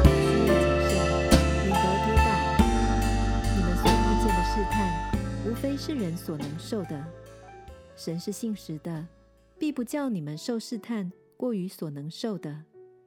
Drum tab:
RD |xxxxxxxxxxxx|xxxxxxxxxxxx|
SD |---o-----o--|---o-----o--|
BD |o----oo-----|o-----o----o|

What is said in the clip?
需要谨慎，免得跌倒。你们所遇见的试探，无非是人所能受的。神是信实的，必不叫你们受试探过于所能受的。